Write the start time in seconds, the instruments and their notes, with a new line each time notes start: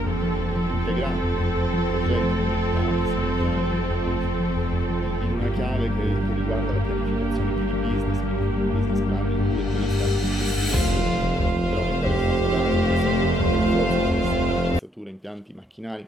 0.06 sub bass F1, analog synth bass F2, cello section F2, ambient pad A3 C4 F4 C5, viola section C4 A4
0.23 analog synth bass F3
0.39 analog synth bass F2
0.56 analog synth bass F3
0.73 analog synth bass F2
0.90 analog synth bass F3
1.07 analog synth bass F3
1.23 analog synth bass F2
1.40 analog synth bass F2
1.57 analog synth bass F2
1.74 analog synth bass F3
1.90 analog synth bass F2
2.07 analog synth bass F2
2.23 analog synth bass F3
2.40 analog synth bass F3
2.56 analog synth bass F2
2.73 analog synth bass F2
2.90 analog synth bass F3
3.06 analog synth bass F2
3.23 analog synth bass F3
3.40 analog synth bass F2
3.57 analog synth bass F3
3.73 analog synth bass F3
3.90 analog synth bass F2
4.07 analog synth bass F2
4.23 analog synth bass F2
4.40 analog synth bass F3
4.57 analog synth bass F2
4.73 analog synth bass F2
4.90 analog synth bass F3
5.07 analog synth bass F3
5.23 analog synth bass F2
5.40 sub bass G1, analog synth bass G2, cello section G2, viola section A#3 G4, ambient pad A#3 D4 G4 A#4
5.57 analog synth bass G3
5.73 analog synth bass G2
5.90 analog synth bass G3
6.06 analog synth bass G2
6.23 analog synth bass G3
6.40 analog synth bass G3
6.57 analog synth bass G2
6.73 analog synth bass G2
6.90 analog synth bass G2
7.07 analog synth bass G3
7.23 analog synth bass G2
7.39 analog synth bass G2
7.57 analog synth bass G3
7.73 analog synth bass G3
7.90 analog synth bass G2
8.07 analog synth bass G2, cymbal swell
8.23 analog synth bass G3
8.40 analog synth bass G2
8.57 analog synth bass G3
8.73 analog synth bass G2
8.90 analog synth bass G3
9.06 analog synth bass G3
9.23 analog synth bass G2
9.40 analog synth bass G2
9.57 analog synth bass G2
9.74 analog synth bass G3
9.91 analog synth bass G2
10.07 analog synth bass G2, cello D4
10.24 analog synth bass G3
10.40 analog synth bass G3
10.57 analog synth bass G2
10.73 tuba F1, sub bass F1, double bass section F1, cello section F2, analog synth bass F2, ambient pad A3 C4 F4 C5, french horn section A3 C4, viola section A3, cello F4, violin section C5 F5, taiko, impact
10.90 analog synth bass F2
11.07 analog synth bass F3
11.23 analog synth bass F3
11.40 analog synth bass F2, cello F4, taiko
11.56 analog synth bass F3
11.74 analog synth bass F2
11.90 analog synth bass F3
12.06 analog synth bass F2, cello G4, taiko
12.23 analog synth bass F2
12.40 analog synth bass F2
12.57 analog synth bass F3
12.73 analog synth bass F2
12.90 analog synth bass F2
13.07 analog synth bass F3
13.24 analog synth bass F2
13.40 analog synth bass F2, cello F4, taiko
13.57 analog synth bass F2
13.74 analog synth bass F3
13.90 analog synth bass F3
14.06 analog synth bass F2, taiko
14.24 analog synth bass F3
14.41 analog synth bass F2
14.57 analog synth bass F3
14.73 analog synth bass F2, cello C4, taiko